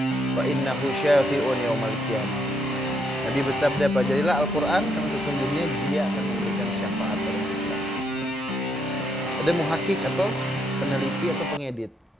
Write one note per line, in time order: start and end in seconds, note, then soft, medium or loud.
0.00 0.89 C3 medium
0.00 0.61 C4 medium
0.11 2.20 G3 medium
0.37 1.15 D4 medium
0.63 1.93 C4 medium
0.89 1.42 G4 medium
1.16 2.46 D4 medium
1.42 2.98 G4 medium
1.68 2.99 C3 medium
1.94 2.71 C4 medium
2.20 3.77 G3 medium
2.47 3.24 D4 medium
2.72 3.77 C4 medium
2.98 3.51 G4 medium
3.25 4.56 D4 medium
3.51 4.07 G4 medium
3.77 4.29 G3 medium
4.04 4.81 A3 medium
4.29 5.86 G3 medium
4.56 5.34 D4 medium
4.82 6.12 A3 medium
5.08 5.60 G4 medium
5.34 6.65 D4 medium
5.61 6.93 G4 medium
5.87 6.38 G3 medium
6.13 6.89 A3 medium
6.39 7.96 G3 medium
6.65 7.43 D4 medium
6.90 7.95 A3 medium
7.17 7.69 G4 medium
7.43 7.99 D4 medium
7.70 8.74 G4 medium
7.96 9.26 C3 medium
8.22 8.99 C4 medium
8.48 10.56 G3 medium
8.74 9.52 D4 medium
9.00 10.29 C4 medium
9.27 9.79 G4 medium
9.52 10.82 D4 medium
9.79 11.34 G4 medium
10.04 11.35 C3 medium
10.30 11.08 C4 medium
10.57 11.57 G3 medium
10.82 11.57 D4 medium
11.09 11.57 C4 medium
11.35 11.57 G4 medium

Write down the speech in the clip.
fa innahu syafi'un yaumal qiyamah Nabi bersabda, pelajarilah Al-Quran karena sesungguhnya dia akan memberikan syafaat pada hari kiamat. Ada muhakik atau peneliti atau pengedit.